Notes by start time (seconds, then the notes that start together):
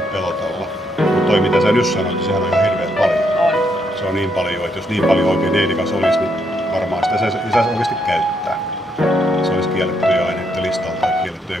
Already playing: E3 G#3 B3 C#4 E4 C#5
0.98 D#3 F#3 G#3
1.05 B3 F#4
1.53 B4
2.53 E5
2.96 D5
3.03 D#5
3.53 B4
4.99 E3 G#3 B3
5.03 C#4 E4 C#5
6.03 E5
7.03 F#5
7.53 G#5
8.98 D#3 F#3
9.03 A#3 C#4 C#5
9.07 F#4
10.03 E5
11.03 F#5